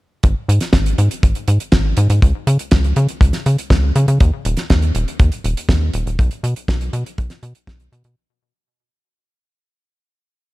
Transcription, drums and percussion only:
0.23 kick, closed hi-hat
0.49 closed hi-hat
0.61 snare, closed hi-hat
0.73 kick, snare, closed hi-hat
0.86 closed hi-hat
0.98 closed hi-hat
1.11 closed hi-hat
1.23 kick, closed hi-hat
1.35 closed hi-hat
1.48 closed hi-hat
1.60 closed hi-hat
1.72 kick, snare, closed hi-hat
1.97 closed hi-hat
2.10 closed hi-hat
2.22 kick, closed hi-hat
2.47 closed hi-hat
2.59 closed hi-hat
2.71 kick, snare, closed hi-hat
2.84 closed hi-hat
2.96 closed hi-hat
3.09 closed hi-hat
3.21 kick, closed hi-hat
3.33 snare, closed hi-hat
3.46 closed hi-hat
3.58 closed hi-hat
3.70 kick, snare, closed hi-hat
3.96 closed hi-hat
4.08 closed hi-hat
4.20 kick, closed hi-hat
4.45 closed hi-hat
4.57 snare, closed hi-hat
4.70 kick, snare, closed hi-hat
4.82 closed hi-hat
4.95 closed hi-hat
5.08 closed hi-hat
5.19 kick, closed hi-hat
5.32 closed hi-hat
5.44 closed hi-hat
5.57 closed hi-hat
5.69 kick, snare, closed hi-hat
5.93 closed hi-hat
6.07 closed hi-hat
6.19 kick, closed hi-hat
6.31 closed hi-hat
6.44 closed hi-hat
6.56 closed hi-hat
6.68 kick, snare, closed hi-hat
6.81 closed hi-hat
6.93 closed hi-hat
7.06 closed hi-hat
7.18 kick, closed hi-hat
7.30 snare, closed hi-hat
7.43 closed hi-hat
7.55 closed hi-hat
7.67 kick, snare, closed hi-hat
7.80 closed hi-hat
7.93 closed hi-hat
8.04 closed hi-hat

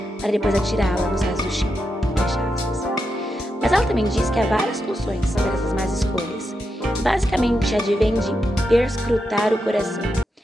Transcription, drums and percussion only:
0.19 closed hi-hat
0.54 kick, closed hi-hat
0.82 kick, cross-stick
0.97 closed hi-hat
1.21 kick, cross-stick, closed hi-hat
1.39 cross-stick, closed hi-hat
1.62 kick
1.75 closed hi-hat
2.03 kick
2.17 kick, closed hi-hat
2.58 closed hi-hat
2.81 closed hi-hat
2.97 cross-stick, closed hi-hat
3.39 closed hi-hat
3.61 closed hi-hat
3.75 kick, closed hi-hat
4.04 cross-stick
4.17 kick, closed hi-hat
4.42 closed hi-hat
4.59 cross-stick, closed hi-hat
4.96 open hi-hat
5.22 kick, closed hi-hat
5.38 kick, closed hi-hat
5.78 closed hi-hat
6.02 kick, closed hi-hat
6.18 cross-stick, closed hi-hat
6.60 closed hi-hat
6.82 closed hi-hat
6.95 closed hi-hat
7.23 kick, cross-stick
7.37 closed hi-hat
7.61 kick, cross-stick, closed hi-hat
7.79 cross-stick, closed hi-hat
8.02 kick
8.15 closed hi-hat
8.43 kick
8.57 kick, closed hi-hat
8.98 closed hi-hat
9.38 cross-stick, closed hi-hat
9.79 closed hi-hat
10.01 closed hi-hat
10.14 kick, closed hi-hat

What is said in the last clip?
para depois atirá-la nos restos do chão. Fecha aspas. Mas ela também diz que há várias soluções para essas más escolhas, que basicamente advém de perscrutar o coração.